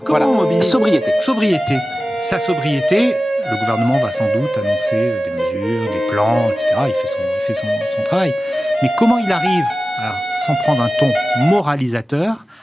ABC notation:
X:1
M:4/4
L:1/16
Q:1/4=62
K:Db
V:1 name="Violin"
[=A,c]3 d e2 f g [Bf]3 e d2 g f | e d c e d2 c B [Ec]2 d e c d2 e | d3 e f2 g a g3 f e2 g f |]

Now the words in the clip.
comment voilà. on mobilise Sobriété. Sobriété. Sa sobriété, le gouvernement va sans doute annoncer des mesures, des plans, etc. Il fait son, il fait son, son travail. Mais comment il arrive à s'en prendre un ton moralisateur,